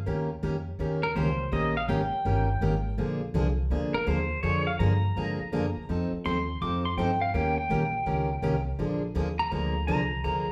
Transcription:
0.06 D#2 D#3 A#3 C#4 G4 A#4
0.43 F2 D#3 A#3 C#4 G4 A#4
0.79 D#2 D#3 A#3 C#4 G4 A#4
1.03 A#4
1.15 C#2 D#3 A#3 C#4 G4 A#4 C5
1.52 A#1 D#3 A#3 C#4 G4 A#4 D#5
1.77 F5
1.88 G#1 D#3 A#3 C#4 G4 A#4 G5
2.13 muted upright bass stroke
2.25 G1 D#3 A#3 C#4 G4 A#4
2.61 G#1 D#3 A#3 C#4 G4 A#4
2.98 A#1 D3 F3 A#3 D4 G#4
3.34 C2 D3 F3 A#3 D4 G#4
3.70 D2 D3 F3 A#3 D4 G#4
3.94 A#4, muted upright bass stroke
4.07 D#2 D3 F3 A#3 D4 G#4 C5
4.43 F2 D3 F3 A#3 D4 G#4 C#5
4.67 F5
4.79 G2 D3 F3 A#3 D4 G#4 A#5
5.16 G#2 D3 F3 A#3 D4 G#4
5.40 muted upright bass stroke
5.52 F#2 D3 F3 A#3 D4 G#4
5.76 muted upright bass stroke
5.89 F2 F3 C4 D#4 A4
6.13 muted upright bass stroke
6.25 D#2 F3 C4 D#4 A4 C6
6.62 F2 F3 C4 D#4 A4 D6
6.85 C6
6.97 G2 F3 C4 D#4 A4 G5
7.21 F5
7.34 D#2 D#3 A#3 C#4 G4 A#4 G5
7.58 G5
7.70 A#1 D#3 A#3 C#4 G4 A#4
8.06 C#2 D#3 A#3 C#4 G4 A#4
8.42 C2 D#3 A#3 C#4 G4 A#4
8.79 A#1 D3 F3 A#3 D4 G#4
9.15 D#2 D3 F3 A#3 D4 G#4
9.39 A#5
9.51 D2 D3 F3 A#3 D4 G#4 A#5
9.87 C2 D3 F3 A#3 D4 G#4 A#5
10.24 D2 D3 F3 A#3 D4 G#4 A#5
10.48 muted upright bass stroke

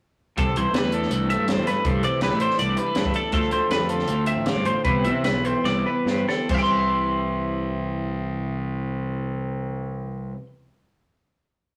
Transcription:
0.37 C2 C3 A4, kick, closed hi-hat
0.56 C2 E3 C5, closed hi-hat
0.73 E2 G3 B4, snare, closed hi-hat
0.83 E2 A3
0.92 D4 A4, closed hi-hat
1.03 snare
1.10 C2 E4, closed hi-hat
1.30 A3 E5, closed hi-hat
1.38 G2
1.47 G2 D4 C5, snare, closed hi-hat
1.57 E2
1.66 G2 E4 B4, snare, closed hi-hat
1.85 G2 C3 A4, kick, closed hi-hat
2.02 C3 E3 D5, closed hi-hat
2.21 C2 G3 B4, snare, closed hi-hat
2.30 A1 A3, snare
2.40 D4 C5, closed hi-hat
2.51 snare
2.58 C2 E4 D5, closed hi-hat
2.77 G3 B4, closed hi-hat
2.86 A3
2.95 G2 D4, snare, closed hi-hat
3.05 kick
3.14 E4 A4, closed hi-hat
3.32 D2 D3 A3 C4 F4 A4, kick, closed hi-hat
3.51 D2 A3 C5, closed hi-hat
3.70 F2 B4, snare, closed hi-hat
3.80 F2
3.89 F4 A4, closed hi-hat
3.99 snare
4.08 D2 F4, closed hi-hat
4.26 C4 E5, closed hi-hat
4.36 A1
4.46 A1 F4 D5, snare, closed hi-hat
4.56 G2
4.65 A1 F4 C5, closed hi-hat
4.85 C2 C3 E3 B3 C4 E4 B4, kick, closed hi-hat
5.05 C3 E3 E5, closed hi-hat
5.24 C2 B3 B4, snare, closed hi-hat
5.35 B1
5.45 C4 C5, closed hi-hat
5.64 C2 E4 D5, snare
5.86 B3 B4
6.05 G2 C4, snare
6.29 E4 A4, snare
6.49 C2 C3 E3 C5, kick, crash
6.55 C4 E4 E5 G5
6.63 C6

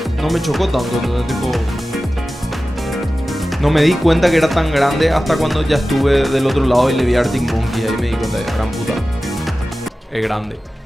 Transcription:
Already playing: A#4 G#5 C#6
0.05 A#2, kick, shaker
0.18 G#3 A#3 C#4 F4 G#4 A#4, low conga, shaker
0.29 A#1, open hi-hat, shaker
0.44 muted clean electric guitar stroke, high conga, shaker
0.54 G#3 A#3 C#4 F4 G#4 A#4, kick, clap, shaker
0.69 shaker
0.79 muted clean electric guitar stroke, open hi-hat, high conga, shaker
0.93 G#3 A#3 C#4 F4 A#4, low conga, shaker
1.04 A#1 A#3 C#4 F4 G#4, kick, shaker
1.18 shaker
1.29 G2 G#3 A#3 C#4 F4 A#4, open hi-hat, low conga, shaker
1.43 D#2, muted clean electric guitar stroke, shaker
1.54 kick, clap, shaker
1.68 A#1 G#3 A#3 C#4 F4 A#4, muted clean electric guitar stroke, shaker
1.78 A#2, muted clean electric guitar stroke, open hi-hat, shaker
1.92 G#3 A#3 C#4 F4 A#4, muted clean electric guitar stroke, high conga, shaker
2.04 kick, shaker
2.17 G#3 A#3 C#4 F4 G#4 A#4, shaker
2.28 open hi-hat, low conga, shaker
2.42 A#1, muted clean electric guitar stroke, shaker
2.52 G3 A#3 C4 C#4 D#4 F4 G#4 A#4, kick, clap, shaker
2.68 shaker
2.77 C2 A#3 C4 D#4 G4 C5 A#5 D#6, open hi-hat, low conga, shaker
2.92 G3 A#3 C4 D#4 A#4, high conga, shaker
3.02 C2, kick, shaker
3.17 shaker
3.28 G2 G3 A#3 C4 D#4 A#4, open hi-hat, low conga, shaker
3.41 F2, muted clean electric guitar stroke, shaker
3.52 kick, clap, shaker
3.66 C2 G3 A#3 C4 D#4 A#4, muted clean electric guitar stroke, shaker
3.77 C3, muted clean electric guitar stroke, clap, open hi-hat, shaker
3.91 G3 A#3 C4 D#4 A#4, muted clean electric guitar stroke, shaker
4.02 C3, kick, shaker
4.15 G3 A#3 C4 D#4 G4 A#4, low conga, shaker
4.27 C2, open hi-hat, shaker
4.40 muted clean electric guitar stroke, high conga, shaker
4.50 G3 A#3 C4 D#4 G4 A#4, kick, clap, shaker
4.65 shaker
4.76 muted clean electric guitar stroke, open hi-hat, high conga, shaker
4.90 F3 G#3 C4 D#4 G4, low conga, shaker
5.00 F2 G#3 D#4 F4 G4 G5, kick, shaker
5.16 shaker
5.26 C3 F3 G#3 C4 D#4 G4, open hi-hat, low conga, shaker
5.39 A#2, muted clean electric guitar stroke, shaker
5.51 kick, clap, shaker
5.64 F2 F3 G#3 C4 D#4 G4, muted clean electric guitar stroke, shaker
5.74 F1, muted clean electric guitar stroke, open hi-hat, shaker
5.89 F3 G#3 C4 D#4 G4, muted clean electric guitar stroke, high conga, shaker
6.00 kick, shaker
6.13 F3 G#3 C4 D#4 F4 G4, shaker
6.25 clap, open hi-hat, low conga, shaker
6.38 muted clean electric guitar stroke, shaker
6.49 F3 G#3 C4 D#4 F4 G4, kick, clap, shaker
6.64 F2, shaker
6.74 D#2, muted clean electric guitar stroke, open hi-hat, low conga, shaker
6.88 G#3 A#3 C#4 F4 A#4, high conga, shaker
6.99 A#1 A#3 C#4 F4 G#4 A#4 G#5 C#6, kick, crash, shaker
7.14 shaker
7.24 G2 G#3 A#3 C#4 F4 A#4, open hi-hat, low conga, shaker
7.37 D#2, muted clean electric guitar stroke, shaker
7.49 kick, clap, shaker
7.62 A#1 G#3 A#3 C#4 F4 A#4, muted clean electric guitar stroke, shaker
7.73 A#2, muted clean electric guitar stroke, clap, open hi-hat, shaker
7.87 G#3 A#3 C#4 F4 A#4, muted clean electric guitar stroke, shaker
7.98 A#2, kick, shaker
8.12 G#3 A#3 C#4 F4 G#4 A#4, low conga, shaker
8.23 A#1, open hi-hat, shaker
8.37 muted clean electric guitar stroke, high conga, shaker
8.47 G#3 A#3 C#4 F4 G#4 A#4, kick, clap, shaker
8.62 shaker
8.72 muted clean electric guitar stroke, open hi-hat, high conga, shaker
8.87 G#3 A#3 C#4 F4 A#4, low conga, shaker
8.97 A#1 A#3 C#4 F4 G#4, kick, shaker
9.12 shaker
9.22 G2 G#3 A#3 C#4 F4 A#4, open hi-hat, low conga, shaker
9.36 D#2, muted clean electric guitar stroke, shaker
9.48 kick, clap, shaker
9.61 A#1 G#3 A#3 C#4 F4 A#4, muted clean electric guitar stroke, shaker
9.72 A#2, muted clean electric guitar stroke, open hi-hat, shaker

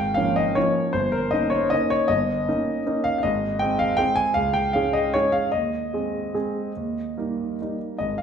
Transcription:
Already playing: G#1 G5
0.14 F3 A#3 C#4 F5
0.36 D#5
0.55 F3 A#3 C#4 C#5
0.93 G1 C5
1.12 A#4
1.31 A#3 C#4 D#4 D#5
1.50 C#5
1.70 A#3 C#4 D#4 D#5
1.90 C#5
2.08 G1 D#5
2.48 A#3 C#4 D#4
2.86 A#3 C#4 D#4
3.04 F5
3.18 F5
3.23 G#1 D#5
3.59 G#3 C4 G#4 G5
3.79 F5
3.97 G#3 C4 G#4 G5
4.16 G#5
4.34 C#2 F5
4.54 G5
4.73 G#3 C#4 G#4 F5
4.93 D#5
5.14 G#3 C#4 G#4 C#5
5.32 F5
5.52 D#2 D#5
5.93 G#3 C4 G#4
6.34 G#3 C4 G#4
6.76 D#2
7.17 G3 A#3 D#4
7.61 G3 A#3 D#4
7.99 G#1 D#5
8.18 F5

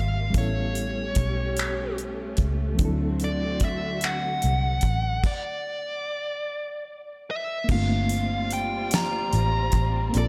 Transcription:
Already playing: G#1 C3 G3 A#3 C4 D4 F4 A#4 F5
0.30 G3 A3 B3 C#4 G4
0.34 A1 C#4 E4 C#5, kick, closed hi-hat
0.40 A4
0.75 closed hi-hat
1.15 B1, kick, closed hi-hat
1.57 finger snap, closed hi-hat
1.98 closed hi-hat
2.37 C#2, kick, closed hi-hat
2.75 D3 F3 C4 F#4, closed hi-hat
2.79 D2 F#3 D4 E4, kick
2.85 A4
3.20 closed hi-hat
3.24 D5
3.60 kick, closed hi-hat
3.65 E5
4.01 F#5, finger snap, closed hi-hat
4.42 C2, closed hi-hat
4.81 A1, kick, closed hi-hat
5.23 D5, kick, crash
7.31 E5
7.64 A#3 C4
7.69 G1 G3 C4 D4 F4 F5, kick, crash
7.75 A3
8.09 closed hi-hat
8.51 G5, closed hi-hat
8.91 snare, closed hi-hat
8.95 A#5
9.33 A1, closed hi-hat
9.72 A1, kick, closed hi-hat
10.09 A#3 C4
10.14 A#1 D4 F4 A4, closed hi-hat
10.18 A4 D5

